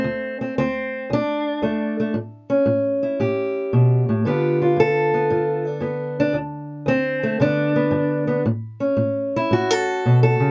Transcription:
Already playing: A3 C4
0.04 D2
0.41 C4
0.58 D2 C4
1.10 D2 D4
1.62 D2 A3
2.00 A3
2.14 A2
2.50 C#4
2.66 A2
3.03 E4
3.20 A2 G4
3.73 B2
4.09 A2
4.25 G2 D3 B3 F4 G4
4.62 F4
4.76 G2 A4
5.14 B3
5.30 G2 F4
5.67 D4
5.80 G2 B3
6.20 D4
6.33 D2
6.86 D2 C4
7.23 A3
7.40 G2 D3 B3 D4
7.76 B3
7.91 G2
8.27 B3
8.46 A2
8.80 C#4
8.97 A2
9.36 E4
9.51 A2 F#4
9.71 A4
10.06 B2
10.23 A4
10.40 C#3

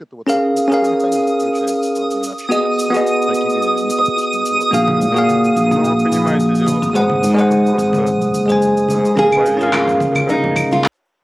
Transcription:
0.27 C#4 G#4 A#4 F5 D#6, cabasa
0.57 cabasa
0.68 C#4 G#4 A#4, cabasa
0.74 F5
0.85 cabasa
1.00 cabasa
1.12 cabasa
1.27 cabasa
1.40 cabasa
1.55 cabasa
1.68 cabasa
1.83 cabasa
1.95 cabasa
2.11 cabasa
2.23 cabasa
2.38 cabasa
2.49 B3 F#4 G#4 D#5, cabasa
2.79 cabasa
2.91 B3 F#4, cabasa
2.95 G#4 D#5
3.07 cabasa
3.22 cabasa
3.34 cabasa
3.50 cabasa
3.62 cabasa
3.77 cabasa
3.90 cabasa
4.05 cabasa
4.18 cabasa
4.33 cabasa
4.46 cabasa
4.61 cabasa
4.71 A#1 A#3 F#4 G#4 F5, cabasa
4.88 high conga
5.01 A#2, cabasa
5.12 A#3 F#4
5.16 G#4 F5, cabasa
5.29 high conga, cabasa
5.44 cabasa
5.56 A#1, cabasa
5.71 high conga, cabasa
5.84 A#1, cabasa
5.99 cabasa
6.12 A#1, cabasa
6.26 high conga, cabasa
6.40 cabasa
6.55 cabasa
6.66 high conga, cabasa
6.82 G#1, cabasa
6.93 G#1 G#3 G#4 C5 F#5, cabasa
7.09 high conga
7.23 G#2, cabasa
7.35 G#3 G#4, cabasa
7.39 C5 F#5
7.50 high conga, cabasa
7.66 cabasa
7.78 G#1, cabasa
7.93 high conga, cabasa
8.07 cabasa
8.21 C2, cabasa
8.33 F#1, cabasa
8.46 G#3 G#4 C5, high conga, cabasa
8.52 G#5
8.62 cabasa
8.77 cabasa
8.88 high conga, cabasa
9.05 cabasa
9.16 C#2 C#4 G#4 A#4 F5, kick, cabasa
9.32 high conga, cabasa, claves
9.45 G#1, cabasa
9.57 C#4 G#4 A#4, cabasa
9.63 F5
9.73 F4, clap, high conga, cabasa, claves
9.88 low conga, cabasa
10.00 C#2, kick, cabasa
10.15 high conga, cabasa, claves
10.29 C#2 D#4, cabasa
10.44 low conga
10.56 C#2, kick, cabasa, claves
10.71 F4, high conga, cabasa
10.84 clap

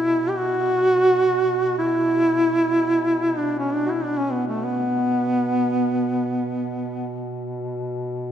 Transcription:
Already playing: B2 E4
0.29 G4
0.37 F#4
1.78 E4
3.38 D4
3.58 C#4
3.74 D4
3.86 E4 F#4
4.04 D4
4.17 C#4
4.31 B3
4.47 A3
4.64 B3

